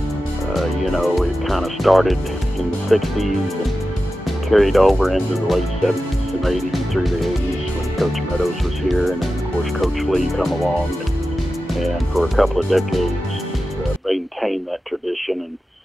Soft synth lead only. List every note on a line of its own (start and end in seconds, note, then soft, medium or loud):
0.00 0.75 D4 loud
0.87 2.29 E4 loud
2.42 3.22 A4 loud
3.35 4.15 A4 loud
4.27 4.74 A4 medium
4.90 5.70 F#4 loud
5.82 7.24 C#4 loud
7.37 8.17 F#4 loud
8.29 9.10 F#4 loud
9.22 9.85 F#4 medium
9.84 10.64 D4 loud
10.77 12.19 E4 loud
12.31 13.12 G4 loud
13.24 13.96 G4 loud